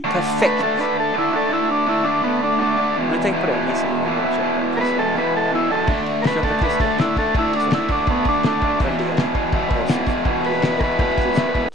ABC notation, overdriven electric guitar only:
X:1
M:4/4
L:1/8
Q:1/4=164
K:Dmix
V:1 name="Overdriven electric guitar" clef=bass
[D,A,D]2 [D,A,D] [D,A,D] [D,A,D]2 [D,A,D] [D,A,D] | [D,A,D]2 [D,A,D] [D,A,D] [D,A,D]2 [D,A,D] [D,A,D] | [E,,B,,E,]2 [E,,B,,E,] [E,,B,,E,] [E,,B,,E,]2 [E,,B,,E,] [E,,B,,E,] | [E,,B,,E,]2 [E,,B,,E,] [E,,B,,E,] [E,,B,,E,]2 [E,,B,,E,] [E,,B,,E,] |
[D,A,D]2 [D,A,D] [D,A,D] [D,A,D]2 [D,A,D] [D,A,D] | [D,A,D]2 [D,A,D] [D,A,D] [D,A,D]2 [D,A,D] [D,A,D] | [E,,B,,E,]2 [E,,B,,E,] [E,,B,,E,] [E,,B,,E,]2 [E,,B,,E,] [E,,B,,E,] | [E,,B,,E,]2 [E,,B,,E,] [E,,B,,E,] [E,,B,,E,]2 [E,,B,,E,] [E,,B,,E,] |]